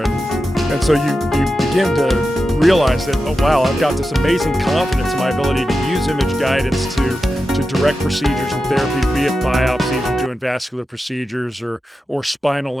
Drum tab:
HH |xxxx-xxxxxxx-xxx|xxxx-xxxxxxx-xxx|xxxx-xxxxxxx-xxx|xxxx-xxxxxxx-xxx|
SD |----o-------o---|----o-------o---|----o-------o---|----o-------o---|
BD |o-----o---------|o-----o-o-o-----|o-----o---------|o-----o-o-------|

HH |xxxx-xxxxxxx-xxx|
SD |----o-------o---|
BD |o-----o---------|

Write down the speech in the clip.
And and so you you begin to realize that oh wow i've got this amazing confidence in my ability to use image guidance to to direct procedures and therapies be it biopsies or doing vascular procedures or or spinal